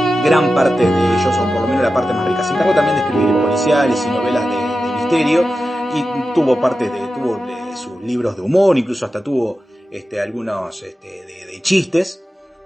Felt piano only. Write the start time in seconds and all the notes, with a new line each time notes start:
Already playing: B1 F#3 C#5 D#5
0.00 F#4
0.28 F#3 B4
0.55 D#5
0.82 F#2 A#4
1.09 F#4
1.39 G#3
1.67 C#5
2.25 F#4
2.55 G#3
2.85 C#5
3.14 G#2 G#4
3.21 G#3
3.28 D#4
3.35 B4
3.42 D#5